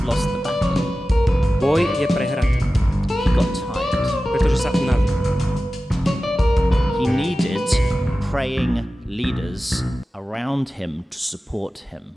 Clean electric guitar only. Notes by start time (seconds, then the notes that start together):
0.12 B4
0.45 D5
0.63 C#5
0.78 B4
1.11 A#4
1.29 B4
1.62 C#5
1.78 D5
3.10 B4
3.76 D5
4.26 A#4
4.60 B4
4.74 B4
6.07 C#5
6.23 D5
6.39 A#4
6.72 B4
6.90 A#4
7.05 G4
7.55 B4